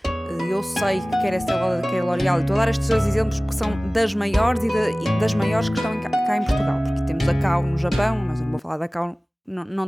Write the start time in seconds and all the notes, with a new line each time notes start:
0.04 E2 C#5
0.39 B4
0.76 A2 G#5
1.12 F#5
1.48 B2 E5
1.83 C#5
2.19 C#2 C#3
2.55 C#5
2.91 G#2 E5
3.63 F#2
4.34 E2 B4, kick, closed hi-hat
4.69 B4
5.06 A2 C#5, closed hi-hat
5.42 B4
5.77 B2 B4, cross-stick, closed hi-hat
6.13 F#5
6.49 C#2 C#3 E5, kick, closed hi-hat
7.20 C#2 C#3, closed hi-hat
7.41 D#5
7.91 B1 B2, cross-stick, closed hi-hat